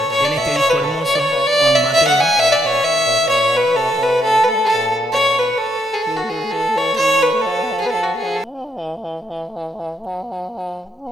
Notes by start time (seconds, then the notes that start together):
Already playing: C#5
0.12 C#5
0.25 D5
0.37 E5
0.56 C#5
0.69 B4
0.83 A4
1.03 C#5
1.15 D5
1.19 C#5
1.32 B4 C#5
1.47 D5
1.75 E5
1.94 E5
2.07 F#5
2.20 G#5
2.39 E5
2.52 D5
2.66 C#5
2.84 E5
3.29 C#5
3.56 B4
3.76 A4
4.03 B4
4.23 A4
4.44 B4
4.49 A4
4.65 G#4 A4
5.13 C#5
5.39 B4
5.58 A4
5.94 G#4
6.02 A4
6.17 F#4
6.30 G#4
6.51 A4
6.78 C#5
6.96 C#5
7.23 B4
7.42 A4
7.80 G#4
7.86 B4
7.90 A4
8.03 F#4
8.17 G#4
8.36 A4